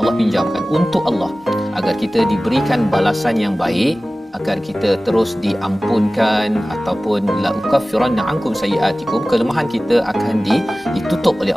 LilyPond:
<<
  \new Staff \with { instrumentName = "Upright piano" } { \time 2/4 \key aes \major \tempo 4 = 83 <ees'' ees'''>8 <des'' des'''>16 <des'' des'''>16 <c'' c'''>16 <bes' bes''>8. | <c'' c'''>8 <aes' aes''>8 <bes' bes''>8 <aes' aes''>8 | <g' g''>2~ | <g' g''>4 r4 |
<aes' aes''>8 <bes' bes''>16 <aes' aes''>8 <bes' bes''>8. | <c'' c'''>16 <des'' des'''>16 <ees'' ees'''>8 <c'' c'''>16 <des'' des'''>8 <c'' c'''>16 | <bes' bes''>8 <des'' des'''>16 <c'' c'''>8 <bes' bes''>8. | <aes' aes''>8 <g' g''>16 <g' g''>16 <f' f''>16 <ees' ees''>8. | }
  \new Staff \with { instrumentName = "Upright piano" } { \clef bass \time 2/4 \key aes \major bes,8 <g des' ees'>8 ees8 <g des' ees'>8 | <aes, c'>8 <aes c' ees'>8 ees,8 <d, d>8 | ees8 <bes ees'>8 bes,8 <bes ees'>8 | <ees g'>8 <g, g>8 <f, f>8 <g, g>8 |
<aes, c'>8 <aes c' ees'>8 ees,8 <aes c' ees'>8 | <aes, c'>8 <aes c' ees'>8 ees,8 <aes c' ees'>8 | <ees g'>8 <g des' ees'>8 bes,8 <g des' ees'>8 | <aes, c'>8 <aes c' ees'>8 ees,8 <aes c' ees'>8 | }
>>